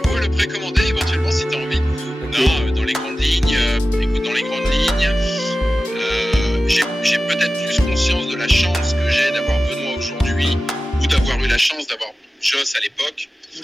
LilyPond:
<<
  \new Staff \with { instrumentName = "Alto saxophone" } { \time 4/4 \key g \dorian \tempo 4 = 62 c''8 r16 a'2 r4 r16 | a'8 c''8 d''8 c''8 bes'4 d''4 | c''8 r16 d''2 r4 r16 | }
  \new Staff \with { instrumentName = "Tine electric piano" } { \time 4/4 \key g \dorian << { r1 | r1 | r2 r8 f''8 g''4 | } \\ { <c' e' fis' a'>4. r4 <c' e' fis' a'>4 <bes d' f' a'>8~ | <bes d' f' a'>4 r4. <bes d' f' g'>4~ <bes d' f' g'>16 r16 | <bes d' f' g'>4. r4 <bes d' f' g'>4~ <bes d' f' g'>16 r16 | } >> }
  \new Staff \with { instrumentName = "String section" } { \time 4/4 \key g \dorian << { <d fis'>2.~ <d fis'>8 <f g'>8~ | <f g'>1 | <d f'>1 | } \\ { c'2.~ c'8 bes8~ | bes1 | c'2 d'2 | } >> }
  \new Staff \with { instrumentName = "Analog synth bass" } { \clef bass \time 4/4 \key g \dorian d,8 r16 c,16 e,8 r16 d,16 r16 c,16 c,8 r16 a,,16 g,,8~ | g,,8 r16 f,,16 g,,8 r16 a,,16 r16 bes,,16 bes,,8 r4 | c,8 r16 e,16 d,8 r16 c,16 r16 e,16 e,8 r16 d,16 fis,,8 | }
  \new DrumStaff \with { instrumentName = "Drums" } \drummode { \time 4/4 <hh bd>8. <bd ss>16 hc4 hh8 <hh bd>8 <hc hh>8 <hh bd>32 hh32 hh32 hh32 | hh8. ss16 hc4 hh8 <hh bd>8 hc8 hh32 hh32 hh32 hh32 | <hh bd>8. bd16 <hc hh>4 hh8 <hh bd>16 ss16 hc8 <hh bd>8 | }
>>